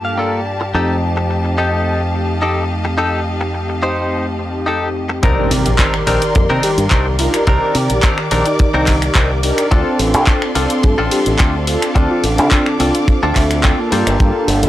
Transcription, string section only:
0.00 0.70 A#3 medium
0.00 5.19 G4 medium
0.00 0.70 F5 medium
0.00 5.19 A5 medium
0.74 5.19 D#5 medium
0.74 5.19 F5 medium
5.23 9.68 A#4 medium
5.23 13.88 D5 medium
5.23 7.45 C6 medium
7.48 9.69 D6 loud
9.72 13.88 A4 medium
9.72 14.68 F5 medium
9.72 11.94 C6 medium
11.96 13.90 D6 medium
13.92 14.68 A#3 medium
13.92 14.68 G4 medium
13.92 14.68 A5 loud

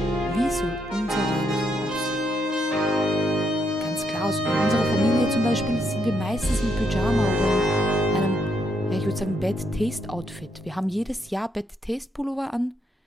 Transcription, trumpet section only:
0.00 0.25 G#4 loud
0.29 0.89 C5 loud
0.89 0.98 A#4 loud
1.09 1.46 G#4 loud
1.49 1.86 G#4 loud
1.89 2.47 C5 loud
2.51 2.70 C5 loud
2.71 6.42 D#5 loud
6.42 9.68 C5 loud

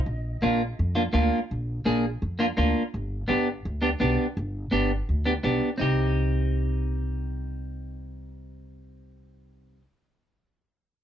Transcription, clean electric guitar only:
0.42 0.61 A#3 medium
0.42 0.61 D4 medium
0.42 0.61 F4 medium
0.95 1.02 A#3 medium
0.95 1.02 D4 medium
0.95 1.02 F4 medium
1.13 1.38 A#3 medium
1.13 1.39 D4 medium
1.13 1.39 F4 medium
1.85 2.04 A#3 medium
1.85 2.04 D4 medium
1.85 2.05 G#4 medium
2.39 2.45 A#3 medium
2.39 2.46 D4 medium
2.39 2.46 F4 medium
2.57 2.82 A#3 medium
2.57 2.82 D4 medium
2.57 2.82 F4 medium
3.28 3.47 B3 medium
3.28 3.47 D4 medium
3.28 3.48 G4 medium
3.82 3.88 B3 medium
3.82 3.89 D4 medium
3.82 3.89 G4 medium
4.00 4.25 B3 medium
4.00 4.26 D4 medium
4.00 4.26 G4 medium
4.71 4.91 B3 medium
4.71 4.91 D4 medium
4.71 4.91 G4 medium
5.25 5.32 B3 medium
5.25 5.32 D4 medium
5.25 5.32 G4 medium
5.43 5.69 B3 medium
5.43 5.69 D4 medium
5.43 5.69 G4 medium
5.78 9.78 C4 medium
5.78 9.80 D#4 medium
5.78 9.82 G4 medium

